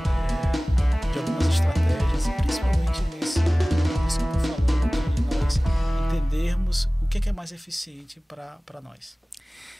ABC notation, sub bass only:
X:1
M:4/4
L:1/16
Q:"Swing 16ths" 1/4=123
K:Em
V:1 name="Sub bass" clef=bass
E,,,2 z E,,, z B,,,2 z E,,, z2 E,,2 z E,, z | E,,,2 z E,,, z B,,,2 z E,,, z2 E,,2 z E,, z | E,,,2 z E,,, z B,,,2 z E,,, z2 E,,,2 z E,,,2- | E,,,12 z4 |
z16 |]